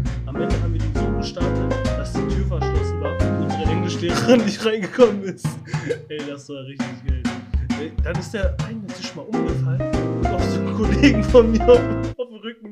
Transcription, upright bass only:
X:1
M:3/4
L:1/8
Q:"Swing" 1/4=134
K:Fm
V:1 name="Upright bass" clef=bass
B,,, z A,,,2 G,,, z | A,,,2 B,,,2 C,,2 | F,,2 G,,2 A,,2 | B,, z4 z |
z6 | z6 | z6 | C, z B,,2 G,,2 |
C,,2 B,,,2 =A,,,2 |]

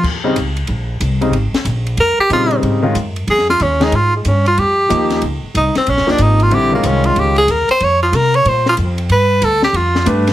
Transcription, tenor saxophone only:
X:1
M:4/4
L:1/16
Q:"Swing" 1/4=186
K:Ebmix
V:1 name="Tenor saxophone"
z16 | z8 B2 G2 F3 z | z8 A2 F2 D2 E2 | F2 A,2 D2 F2 G8 |
z4 E2 C2 D2 =D2 E2 F2 | G2 B,2 D2 F2 G2 A2 B2 c2 | d2 F2 B2 d2 c2 F2 z4 | =B4 =A2 G2 F4 z4 |]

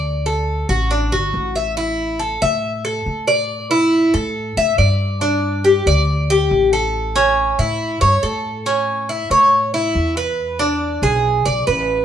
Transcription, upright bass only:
X:1
M:4/4
L:1/8
Q:1/4=139
K:Amix
V:1 name="Upright bass" clef=bass
D,,3 A,,,2 G,,, A,,,2- | A,,,3 A,,3 A,,2- | A,,3 A,,2 A,, G,,2- | G,,3 D,,3 A,,,2- |
A,,,3 A,,2 G,, A,,2- | A,,3 A,,3 E,,2- | E,,3 B,,,2 B,,, A,,,2 |]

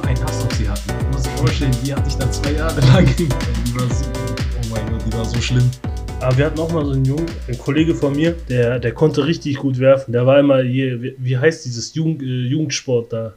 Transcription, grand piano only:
X:1
M:4/4
L:1/16
Q:1/4=124
K:Clyd
V:1 name="Grand piano"
[CGBd]2 [CGBd]2 z3 [B,FAd] z2 [B,FAf] z2 [B,FAd] z2 | [B,GAf] z [B,GAf]4 z [CEBd] z3 [CEBd] z4 | [CGBd]2 [CGBd]2 z3 [B,FAd] [B,FAd] z [B,FAf] z2 [B,FAd] z2 | [B,GAf] z [B,GAf]4 z [CEBd] z3 [CEBd] z4 |
[CGBd]2 [CGBd]2 z3 [B,FAd] [B,A] z [B,FAf] z2 [B,FAd] z2 | [B,GAf] z [B,GAf]4 z [CEBd] z3 [CEBd] z4 |]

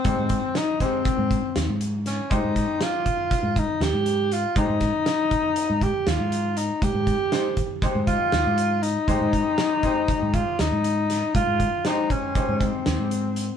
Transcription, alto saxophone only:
X:1
M:9/8
L:1/8
Q:3/8=80
K:Ab
V:1 name="Alto saxophone"
C2 E C4 z D | E2 F3 E G2 F | E4- E G F2 E | G4 z F3 E- |
E4- E F E3 | F2 E D2 C4 |]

